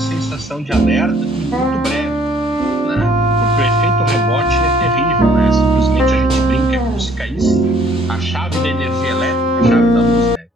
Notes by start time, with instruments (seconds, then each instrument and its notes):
Already playing: upright bass A1, grand piano C#3 G3 A3 C4 F4, tenor saxophone C4
0.36 muted upright bass stroke
0.69 upright bass D2, grand piano F3 A3, brush sweep, snare
0.74 grand piano C4 D4
0.80 grand piano F4
1.52 tenor saxophone C4
1.84 brush sweep, snare, hi-hat pedal
1.89 tenor saxophone D4
2.59 grand piano C4 D4 F4 G4, muted upright bass stroke
2.96 upright bass A1, brush sweep
3.01 tenor saxophone F4
4.07 brush sweep, snare, hi-hat pedal
4.13 tenor saxophone F4
4.44 upright bass C2
4.81 upright bass A#1
5.18 upright bass C2, grand piano G3 A#3 D#4 F4 D5, brush sweep
5.22 tenor saxophone D#4
5.99 tenor saxophone C4
6.30 brush sweep, snare, hi-hat pedal
7.35 grand piano F#3 A3
7.40 upright bass F2, grand piano C4 D#4, brush sweep
7.46 grand piano F4
8.52 tenor saxophone C4, brush sweep, snare, hi-hat pedal
9.59 upright bass A#1, grand piano A#2 F3 C4 D4, brush sweep
9.64 tenor saxophone A#3, grand piano A4